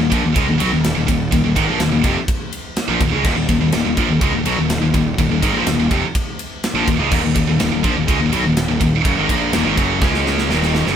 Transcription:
0.00 D#2 A#2
0.11 A#1 A#2 F3, kick, ride
0.23 D#1 D#2 A#2
0.36 C#2 C#3 G#3, kick, ride
0.48 D#1 D#2 A#2
0.60 B1 B2 F#3, ride
0.72 D#1 D#2 A#2
0.84 snare, ride
0.96 D#1 D#2 A#2
1.08 D#1 D#2 A#2, kick, ride
1.32 D#1 D#2 A#2, kick, ride
1.43 D#1 D#2 A#2
1.55 G#1 G#2 D#3, kick, ride
1.68 A#1 A#2 F3
1.79 D#1 D#2 A#2, snare, ride
1.92 D#1 D#2 A#2
2.03 F1 F2 C3, kick, ride
2.28 kick, ride
2.53 ride
2.76 snare, ride
2.88 A#1 A#2 F3
3.00 D#1 D#2 A#2, kick, ride
3.12 C#2 C#3 G#3
3.23 D#1 D#2 A#2, kick, crash
3.35 D#1 D#2 A#2
3.47 D#1 D#2 A#2, kick, ride
3.59 D#1 D#2 A#2
3.72 D#1 D#2 A#2, snare, ride
3.84 D#1 D#2 A#2
3.96 A#1 A#2 F3, kick, ride
4.08 D#1 D#2 A#2
4.19 C#2 C#3 G#3, kick, ride
4.32 D#1 D#2 A#2
4.44 B1 B2 F#3, ride
4.56 D#1 D#2 A#2
4.70 snare, ride
4.81 D#1 D#2 A#2
4.93 D#1 D#2 A#2, kick, ride
5.17 D#1 D#2 A#2, kick, ride
5.28 D#1 D#2 A#2
5.41 G#1 G#2 D#3, kick, ride
5.53 A#1 A#2 F3
5.65 D#1 D#2 A#2, snare, ride
5.77 D#1 D#2 A#2
5.89 F1 F2 C3, kick, ride
6.15 kick, ride
6.39 ride
6.64 snare, ride
6.74 A#1 A#2 F3
6.87 D#1 D#2 A#2, kick, ride
6.99 C#2 C#3 G#3
7.11 D#1 D#2 A#2, kick, crash
7.23 D#1 D#2 A#2
7.35 D#1 D#2 A#2, kick, ride
7.47 D#1 D#2 A#2
7.60 D#1 D#2 A#2, snare, ride
7.71 D#1 D#2 A#2
7.83 A#1 A#2 F3, kick, ride
7.95 D#1 D#2 A#2
8.07 C#2 C#3 G#3, kick, ride
8.20 D#1 D#2 A#2
8.31 B1 B2 F#3, ride
8.44 D#1 D#2 A#2
8.57 snare, ride
8.67 D#1 D#2 A#2
8.80 D#1 D#2 A#2, kick, ride
9.03 F#1 F#2 C#3, kick, ride
9.17 G#1 G#2 D#3
9.28 A#1 A#2 F3 A#3, kick, ride
9.53 D#1 D#2 A#2, snare, ride
9.64 G#1 G#2 D#3
9.75 F#1 F#2 C#3 F#3, kick, ride
9.99 C#2 C#3 G#3 C#4, kick, snare
10.14 snare
10.26 snare
10.38 snare
10.48 D#1 D#2 A#2 D#3, snare
10.63 snare
10.75 snare
10.85 F#1 F#2 C#3, snare

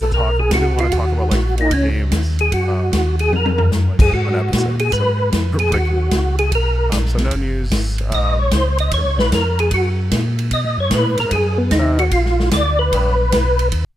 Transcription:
Already playing: A#1
0.00 A4
0.12 B1 A#4, kick
0.39 G#4
0.51 C#2 F#4, kick, snare, hi-hat pedal, ride
0.78 F4, ride
0.91 D#2 F#4, kick, ride
1.31 A#1, kick, snare, hi-hat pedal, ride
1.58 D#4, ride
1.71 C#2 C#4, kick, ride
2.11 D#2, kick, snare, hi-hat pedal, ride
2.39 G#4, ride
2.52 F#2 F#4, kick, ride
2.92 D#2, kick, snare, hi-hat pedal, ride
3.19 G#4, ride
3.31 F2, high tom
3.36 A#4
3.45 high tom
3.58 floor tom
3.72 F#2, snare, hi-hat pedal
3.99 G#4, kick, crash
4.12 G#2 F#4, kick
4.52 A#2, kick, snare, hi-hat pedal, ride
4.79 G#4, ride
4.92 G#2 B4, kick, ride
5.32 F2, kick, snare, hi-hat pedal, ride
5.59 G#4, ride
5.71 D#2 F#4, kick, ride
6.11 C#2, kick, snare, hi-hat pedal, ride
6.38 G#4, ride
6.51 B1 A#4, kick, ride
6.92 A#1, kick, snare, hi-hat pedal, ride
7.05 snare
7.17 snare, ride
7.31 F#1, kick, ride
7.71 G#1, kick, snare, hi-hat pedal, ride
7.98 ride
8.11 A#1 D#5, kick, ride
8.39 C#5
8.51 C#2 C5, kick, snare, hi-hat pedal, ride
8.78 D#5, ride
8.91 D#2 C#5, kick, ride
9.05 C#2
9.18 A#1 B4, snare
9.32 F2 A#4, kick, snare, hi-hat pedal, ride
9.59 G#4, ride
9.71 F#2 F#4, kick, ride
10.11 A#2, kick, snare, hi-hat pedal, ride
10.38 ride
10.51 B2 D#5, kick, ride
10.64 A#2
10.78 F#2 C#5
10.91 A#2 B4, kick, snare, hi-hat pedal, ride
11.17 A#2 A#4, ride
11.31 F#2 G#4, kick, ride
11.58 B3
11.71 D#2 D#4, kick, snare, hi-hat pedal, ride
11.99 F#4, ride
12.11 A#1 F4, kick, ride
12.26 snare
12.40 snare
12.51 D2 D5, kick, snare, hi-hat pedal, ride
12.79 B4
12.92 A#1, kick, ride
13.32 B1, kick, snare, hi-hat pedal, ride
13.59 ride
13.72 D#2, kick, ride

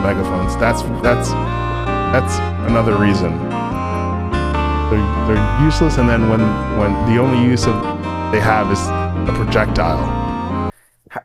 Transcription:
Already playing: D#2 G3 C4
0.12 F3 G3 A#3 C#4
0.21 A#3 C#4
0.43 A#1
0.63 F3 G3 A#3 C#4 D#4
0.83 F3 G3 A#3 C#4
1.04 A#1 F3 G3 A#3 C#4 D#4 G4
1.25 C4 D#4
1.46 D4 F4
1.86 F3 G#3 C4 D4 G4
2.07 F2
2.28 F4 G#4
2.58 F3 G#3 C4 D4
2.68 A#1 G#3 C4
2.88 F3 G#3 C4 D4
3.08 F3 G#3 C4 F4
3.40 F3 G#3 C4 D4
3.50 F3 A#3
3.71 F2 G#3 C4
3.91 F3 G#3 C4 D4
4.11 F3 G#3 C4 F4
4.31 D2 F3 G#3 C4 D4 F4
4.53 A3 D4
4.94 A3 C4
5.15 F3 A3 C4 D4
5.35 G1 B3 D4
5.87 F3 G3 B3 D4
5.97 C2 B3 D4
6.17 F3 G3 B3 D4
6.38 D#3 G3 A#3 C4 D4
6.70 D#3 G3 A#3 D4
6.80 A#3 D4
7.00 G2
7.20 D#3 G3 A#3 C4 D4 D#4
7.41 D#3 G3 A#3 D4
7.61 F2 D#3 G3 A#3 C4 D4 F4
7.83 A#3 D4
8.03 C4 D#4
8.44 D#3 G3 A3 C4 F4
8.65 F2
8.85 D#4 G4
9.15 D#3 G3 A3 C4
9.26 A#1 A3 C4
9.46 D#3 F3 G3 A3 C4
9.67 D3 F3 G#3 A#3 C4
9.98 D3 F3 G#3 C4
10.28 F2
10.49 D3 F3 G#3 C4

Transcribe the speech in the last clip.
megaphones. That's that's that's another reason. They're they're useless, and then when when the only use of they have is a projectile. H-